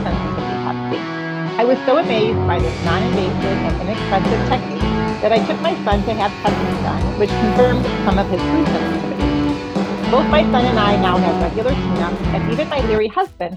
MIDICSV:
0, 0, Header, 1, 7, 480
1, 0, Start_track
1, 0, Tempo, 551471
1, 339, Time_signature, 4, 2, 24, 8
1, 11300, End_track
2, 0, Start_track
2, 0, Title_t, "Transistor combo organ"
2, 0, Program_c, 0, 18
2, 0, Note_on_c, 0, 61, 62
2, 0, Note_on_c, 0, 66, 64
2, 0, Note_on_c, 0, 70, 76
2, 2219, Note_off_c, 0, 61, 0
2, 2234, Note_off_c, 0, 66, 0
2, 2237, Note_off_c, 0, 70, 0
2, 2258, Note_on_c, 0, 61, 76
2, 2273, Note_on_c, 0, 66, 74
2, 2277, Note_on_c, 0, 70, 78
2, 5622, Note_on_c, 0, 78, 71
2, 5849, Note_off_c, 0, 78, 0
2, 5852, Note_on_c, 0, 82, 73
2, 6070, Note_off_c, 0, 61, 0
2, 6077, Note_off_c, 0, 66, 0
2, 6079, Note_off_c, 0, 70, 0
2, 6083, Note_off_c, 0, 82, 0
2, 6090, Note_on_c, 0, 59, 79
2, 6102, Note_on_c, 0, 66, 67
2, 6113, Note_on_c, 0, 71, 79
2, 8749, Note_on_c, 0, 82, 67
2, 8848, Note_on_c, 0, 80, 74
2, 8858, Note_off_c, 0, 82, 0
2, 8952, Note_on_c, 0, 78, 70
2, 8967, Note_off_c, 0, 80, 0
2, 9413, Note_off_c, 0, 78, 0
2, 9435, Note_on_c, 0, 75, 79
2, 9892, Note_on_c, 0, 61, 70
2, 9894, Note_off_c, 0, 75, 0
2, 9898, Note_off_c, 0, 59, 0
2, 9899, Note_off_c, 0, 66, 0
2, 9909, Note_off_c, 0, 71, 0
2, 9910, Note_on_c, 0, 66, 66
2, 9925, Note_on_c, 0, 70, 73
2, 11300, Note_off_c, 0, 61, 0
2, 11300, Note_off_c, 0, 66, 0
2, 11300, Note_off_c, 0, 70, 0
2, 11300, End_track
3, 0, Start_track
3, 0, Title_t, "Overdriven electric guitar"
3, 0, Program_c, 1, 29
3, 94, Note_on_c, 1, 42, 88
3, 104, Note_on_c, 1, 54, 100
3, 328, Note_on_c, 1, 47, 86
3, 330, Note_off_c, 1, 42, 0
3, 333, Note_on_c, 1, 59, 99
3, 335, Note_off_c, 1, 54, 0
3, 793, Note_off_c, 1, 47, 0
3, 797, Note_on_c, 1, 52, 85
3, 805, Note_off_c, 1, 59, 0
3, 808, Note_on_c, 1, 64, 95
3, 1270, Note_off_c, 1, 52, 0
3, 1273, Note_on_c, 1, 54, 87
3, 1284, Note_off_c, 1, 64, 0
3, 1288, Note_on_c, 1, 66, 109
3, 1511, Note_off_c, 1, 54, 0
3, 1514, Note_on_c, 1, 49, 79
3, 1517, Note_off_c, 1, 66, 0
3, 1521, Note_on_c, 1, 61, 91
3, 1758, Note_on_c, 1, 42, 81
3, 1763, Note_off_c, 1, 49, 0
3, 1765, Note_on_c, 1, 54, 99
3, 1767, Note_off_c, 1, 61, 0
3, 2247, Note_off_c, 1, 42, 0
3, 2250, Note_off_c, 1, 54, 0
3, 2474, Note_on_c, 1, 42, 89
3, 2485, Note_on_c, 1, 54, 104
3, 2709, Note_off_c, 1, 42, 0
3, 2720, Note_on_c, 1, 42, 73
3, 2730, Note_off_c, 1, 54, 0
3, 2927, Note_off_c, 1, 42, 0
3, 2959, Note_on_c, 1, 40, 73
3, 2968, Note_on_c, 1, 52, 94
3, 3207, Note_off_c, 1, 40, 0
3, 3212, Note_off_c, 1, 52, 0
3, 3430, Note_on_c, 1, 45, 95
3, 3445, Note_on_c, 1, 57, 99
3, 3683, Note_off_c, 1, 45, 0
3, 3690, Note_off_c, 1, 57, 0
3, 3690, Note_on_c, 1, 47, 88
3, 3699, Note_on_c, 1, 59, 95
3, 3933, Note_off_c, 1, 47, 0
3, 3937, Note_off_c, 1, 59, 0
3, 4176, Note_on_c, 1, 45, 95
3, 4189, Note_on_c, 1, 57, 104
3, 4416, Note_off_c, 1, 45, 0
3, 4423, Note_off_c, 1, 57, 0
3, 5622, Note_on_c, 1, 42, 90
3, 5631, Note_on_c, 1, 54, 109
3, 5853, Note_off_c, 1, 42, 0
3, 5863, Note_off_c, 1, 54, 0
3, 5863, Note_on_c, 1, 42, 83
3, 6058, Note_off_c, 1, 42, 0
3, 6347, Note_on_c, 1, 47, 90
3, 6357, Note_on_c, 1, 59, 102
3, 6569, Note_off_c, 1, 47, 0
3, 6580, Note_on_c, 1, 47, 81
3, 6585, Note_off_c, 1, 59, 0
3, 6776, Note_off_c, 1, 47, 0
3, 6833, Note_on_c, 1, 45, 79
3, 6838, Note_on_c, 1, 57, 91
3, 7053, Note_off_c, 1, 45, 0
3, 7065, Note_off_c, 1, 57, 0
3, 7293, Note_on_c, 1, 50, 87
3, 7303, Note_on_c, 1, 62, 100
3, 7522, Note_off_c, 1, 50, 0
3, 7526, Note_on_c, 1, 52, 86
3, 7531, Note_off_c, 1, 62, 0
3, 7535, Note_on_c, 1, 64, 94
3, 7768, Note_off_c, 1, 52, 0
3, 7773, Note_off_c, 1, 64, 0
3, 8001, Note_on_c, 1, 50, 99
3, 8007, Note_on_c, 1, 62, 112
3, 8246, Note_off_c, 1, 50, 0
3, 8249, Note_off_c, 1, 62, 0
3, 8735, Note_on_c, 1, 45, 79
3, 8740, Note_on_c, 1, 57, 96
3, 9212, Note_off_c, 1, 45, 0
3, 9212, Note_off_c, 1, 57, 0
3, 9215, Note_on_c, 1, 59, 93
3, 9216, Note_on_c, 1, 47, 92
3, 9692, Note_off_c, 1, 47, 0
3, 9692, Note_off_c, 1, 59, 0
3, 9701, Note_on_c, 1, 54, 92
3, 9711, Note_on_c, 1, 66, 111
3, 9934, Note_off_c, 1, 54, 0
3, 9940, Note_off_c, 1, 66, 0
3, 10181, Note_on_c, 1, 42, 79
3, 10186, Note_on_c, 1, 54, 85
3, 10403, Note_off_c, 1, 42, 0
3, 10414, Note_on_c, 1, 42, 71
3, 10417, Note_off_c, 1, 54, 0
3, 10610, Note_off_c, 1, 42, 0
3, 10642, Note_on_c, 1, 40, 80
3, 10657, Note_on_c, 1, 52, 78
3, 10885, Note_off_c, 1, 40, 0
3, 10892, Note_off_c, 1, 52, 0
3, 11121, Note_on_c, 1, 45, 77
3, 11129, Note_on_c, 1, 57, 84
3, 11300, Note_off_c, 1, 45, 0
3, 11300, Note_off_c, 1, 57, 0
3, 11300, End_track
4, 0, Start_track
4, 0, Title_t, "Fingered electric bass"
4, 0, Program_c, 2, 33
4, 95, Note_on_c, 2, 30, 100
4, 321, Note_off_c, 2, 30, 0
4, 2514, Note_on_c, 2, 30, 108
4, 2735, Note_off_c, 2, 30, 0
4, 2757, Note_on_c, 2, 30, 89
4, 2977, Note_off_c, 2, 30, 0
4, 2992, Note_on_c, 2, 28, 77
4, 3214, Note_off_c, 2, 28, 0
4, 3481, Note_on_c, 2, 33, 98
4, 3700, Note_off_c, 2, 33, 0
4, 3717, Note_on_c, 2, 35, 98
4, 3937, Note_off_c, 2, 35, 0
4, 4189, Note_on_c, 2, 33, 100
4, 4413, Note_off_c, 2, 33, 0
4, 5635, Note_on_c, 2, 30, 98
4, 5856, Note_off_c, 2, 30, 0
4, 5884, Note_on_c, 2, 30, 88
4, 6100, Note_off_c, 2, 30, 0
4, 6357, Note_on_c, 2, 35, 99
4, 6576, Note_off_c, 2, 35, 0
4, 6598, Note_on_c, 2, 35, 84
4, 6817, Note_off_c, 2, 35, 0
4, 6836, Note_on_c, 2, 33, 84
4, 7055, Note_off_c, 2, 33, 0
4, 7321, Note_on_c, 2, 38, 91
4, 7537, Note_off_c, 2, 38, 0
4, 7557, Note_on_c, 2, 40, 103
4, 7775, Note_off_c, 2, 40, 0
4, 8023, Note_on_c, 2, 38, 90
4, 8247, Note_off_c, 2, 38, 0
4, 8756, Note_on_c, 2, 33, 92
4, 9196, Note_off_c, 2, 33, 0
4, 9223, Note_on_c, 2, 35, 95
4, 9669, Note_off_c, 2, 35, 0
4, 9706, Note_on_c, 2, 42, 94
4, 9928, Note_off_c, 2, 42, 0
4, 10178, Note_on_c, 2, 30, 103
4, 10403, Note_off_c, 2, 30, 0
4, 10425, Note_on_c, 2, 30, 83
4, 10647, Note_off_c, 2, 30, 0
4, 10663, Note_on_c, 2, 28, 75
4, 10886, Note_off_c, 2, 28, 0
4, 11137, Note_on_c, 2, 33, 90
4, 11300, Note_off_c, 2, 33, 0
4, 11300, End_track
5, 0, Start_track
5, 0, Title_t, "Muted fingered electric bass strokes"
5, 3221, Note_on_c, 9, 29, 44
5, 3308, Note_off_c, 9, 29, 0
5, 3970, Note_on_c, 9, 29, 46
5, 4057, Note_off_c, 9, 29, 0
5, 4439, Note_on_c, 9, 29, 47
5, 4526, Note_off_c, 9, 29, 0
5, 7074, Note_on_c, 9, 29, 41
5, 7161, Note_off_c, 9, 29, 0
5, 7792, Note_on_c, 9, 29, 49
5, 7879, Note_off_c, 9, 29, 0
5, 8284, Note_on_c, 9, 29, 45
5, 8371, Note_off_c, 9, 29, 0
5, 10909, Note_on_c, 9, 29, 38
5, 10996, Note_off_c, 9, 29, 0
5, 11300, End_track
6, 0, Start_track
6, 0, Title_t, "Muted overdriven electric guitar strokes"
6, 3218, Note_on_c, 9, 29, 59
6, 3306, Note_off_c, 9, 29, 0
6, 3939, Note_on_c, 9, 29, 61
6, 4026, Note_off_c, 9, 29, 0
6, 4418, Note_on_c, 9, 29, 61
6, 4505, Note_off_c, 9, 29, 0
6, 7057, Note_on_c, 9, 29, 65
6, 7144, Note_off_c, 9, 29, 0
6, 7771, Note_on_c, 9, 29, 57
6, 7858, Note_off_c, 9, 29, 0
6, 8249, Note_on_c, 9, 29, 63
6, 8336, Note_off_c, 9, 29, 0
6, 10889, Note_on_c, 9, 29, 56
6, 10976, Note_off_c, 9, 29, 0
6, 11300, End_track
7, 0, Start_track
7, 0, Title_t, "Drums"
7, 93, Note_on_c, 9, 36, 101
7, 180, Note_off_c, 9, 36, 0
7, 1778, Note_on_c, 9, 38, 66
7, 1865, Note_off_c, 9, 38, 0
7, 1898, Note_on_c, 9, 48, 63
7, 1985, Note_off_c, 9, 48, 0
7, 2012, Note_on_c, 9, 45, 88
7, 2099, Note_off_c, 9, 45, 0
7, 2136, Note_on_c, 9, 43, 82
7, 2223, Note_off_c, 9, 43, 0
7, 2255, Note_on_c, 9, 49, 127
7, 2258, Note_on_c, 9, 36, 112
7, 2342, Note_off_c, 9, 49, 0
7, 2345, Note_off_c, 9, 36, 0
7, 2380, Note_on_c, 9, 38, 33
7, 2467, Note_off_c, 9, 38, 0
7, 2490, Note_on_c, 9, 51, 90
7, 2577, Note_off_c, 9, 51, 0
7, 2723, Note_on_c, 9, 51, 99
7, 2727, Note_on_c, 9, 38, 104
7, 2810, Note_off_c, 9, 51, 0
7, 2814, Note_off_c, 9, 38, 0
7, 2976, Note_on_c, 9, 51, 73
7, 3063, Note_off_c, 9, 51, 0
7, 3215, Note_on_c, 9, 51, 98
7, 3219, Note_on_c, 9, 36, 112
7, 3302, Note_off_c, 9, 51, 0
7, 3306, Note_off_c, 9, 36, 0
7, 3458, Note_on_c, 9, 51, 74
7, 3545, Note_off_c, 9, 51, 0
7, 3695, Note_on_c, 9, 51, 112
7, 3700, Note_on_c, 9, 38, 127
7, 3782, Note_off_c, 9, 51, 0
7, 3787, Note_off_c, 9, 38, 0
7, 3936, Note_on_c, 9, 51, 62
7, 4023, Note_off_c, 9, 51, 0
7, 4181, Note_on_c, 9, 51, 102
7, 4186, Note_on_c, 9, 36, 120
7, 4268, Note_off_c, 9, 51, 0
7, 4273, Note_off_c, 9, 36, 0
7, 4420, Note_on_c, 9, 51, 83
7, 4507, Note_off_c, 9, 51, 0
7, 4663, Note_on_c, 9, 51, 100
7, 4667, Note_on_c, 9, 38, 111
7, 4750, Note_off_c, 9, 51, 0
7, 4754, Note_off_c, 9, 38, 0
7, 4905, Note_on_c, 9, 51, 80
7, 4992, Note_off_c, 9, 51, 0
7, 5150, Note_on_c, 9, 36, 114
7, 5151, Note_on_c, 9, 51, 106
7, 5237, Note_off_c, 9, 36, 0
7, 5238, Note_off_c, 9, 51, 0
7, 5398, Note_on_c, 9, 51, 77
7, 5485, Note_off_c, 9, 51, 0
7, 5628, Note_on_c, 9, 51, 120
7, 5633, Note_on_c, 9, 38, 125
7, 5715, Note_off_c, 9, 51, 0
7, 5720, Note_off_c, 9, 38, 0
7, 5871, Note_on_c, 9, 51, 74
7, 5958, Note_off_c, 9, 51, 0
7, 6098, Note_on_c, 9, 51, 108
7, 6104, Note_on_c, 9, 36, 111
7, 6185, Note_off_c, 9, 51, 0
7, 6191, Note_off_c, 9, 36, 0
7, 6338, Note_on_c, 9, 51, 85
7, 6425, Note_off_c, 9, 51, 0
7, 6577, Note_on_c, 9, 51, 99
7, 6581, Note_on_c, 9, 38, 117
7, 6664, Note_off_c, 9, 51, 0
7, 6668, Note_off_c, 9, 38, 0
7, 6818, Note_on_c, 9, 51, 82
7, 6905, Note_off_c, 9, 51, 0
7, 7061, Note_on_c, 9, 51, 96
7, 7065, Note_on_c, 9, 36, 120
7, 7148, Note_off_c, 9, 51, 0
7, 7152, Note_off_c, 9, 36, 0
7, 7303, Note_on_c, 9, 51, 74
7, 7390, Note_off_c, 9, 51, 0
7, 7538, Note_on_c, 9, 51, 98
7, 7543, Note_on_c, 9, 38, 126
7, 7625, Note_off_c, 9, 51, 0
7, 7630, Note_off_c, 9, 38, 0
7, 7783, Note_on_c, 9, 51, 67
7, 7870, Note_off_c, 9, 51, 0
7, 8011, Note_on_c, 9, 51, 102
7, 8021, Note_on_c, 9, 36, 112
7, 8098, Note_off_c, 9, 51, 0
7, 8108, Note_off_c, 9, 36, 0
7, 8142, Note_on_c, 9, 38, 33
7, 8229, Note_off_c, 9, 38, 0
7, 8257, Note_on_c, 9, 51, 84
7, 8344, Note_off_c, 9, 51, 0
7, 8487, Note_on_c, 9, 51, 93
7, 8492, Note_on_c, 9, 38, 115
7, 8574, Note_off_c, 9, 51, 0
7, 8579, Note_off_c, 9, 38, 0
7, 8734, Note_on_c, 9, 51, 77
7, 8821, Note_off_c, 9, 51, 0
7, 8977, Note_on_c, 9, 38, 61
7, 8978, Note_on_c, 9, 36, 107
7, 9064, Note_off_c, 9, 38, 0
7, 9065, Note_off_c, 9, 36, 0
7, 9213, Note_on_c, 9, 38, 73
7, 9300, Note_off_c, 9, 38, 0
7, 9329, Note_on_c, 9, 38, 69
7, 9416, Note_off_c, 9, 38, 0
7, 9450, Note_on_c, 9, 38, 98
7, 9537, Note_off_c, 9, 38, 0
7, 9691, Note_on_c, 9, 38, 96
7, 9778, Note_off_c, 9, 38, 0
7, 9806, Note_on_c, 9, 38, 93
7, 9893, Note_off_c, 9, 38, 0
7, 9927, Note_on_c, 9, 51, 100
7, 9931, Note_on_c, 9, 36, 112
7, 10014, Note_off_c, 9, 51, 0
7, 10018, Note_off_c, 9, 36, 0
7, 10053, Note_on_c, 9, 38, 32
7, 10140, Note_off_c, 9, 38, 0
7, 10168, Note_on_c, 9, 51, 79
7, 10173, Note_on_c, 9, 36, 113
7, 10255, Note_off_c, 9, 51, 0
7, 10260, Note_off_c, 9, 36, 0
7, 10407, Note_on_c, 9, 51, 91
7, 10411, Note_on_c, 9, 38, 107
7, 10494, Note_off_c, 9, 51, 0
7, 10498, Note_off_c, 9, 38, 0
7, 10655, Note_on_c, 9, 36, 110
7, 10657, Note_on_c, 9, 51, 72
7, 10742, Note_off_c, 9, 36, 0
7, 10744, Note_off_c, 9, 51, 0
7, 10896, Note_on_c, 9, 51, 87
7, 10983, Note_off_c, 9, 51, 0
7, 11128, Note_on_c, 9, 51, 66
7, 11131, Note_on_c, 9, 36, 107
7, 11215, Note_off_c, 9, 51, 0
7, 11218, Note_off_c, 9, 36, 0
7, 11300, End_track
0, 0, End_of_file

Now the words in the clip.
sensitivity testing. I was so amazed by this non invasive and inexpensive technique that I took my son to have testing done, which confirmed some of his food sensitivities. Both my son and I now have regular tune ups, and even my leery husband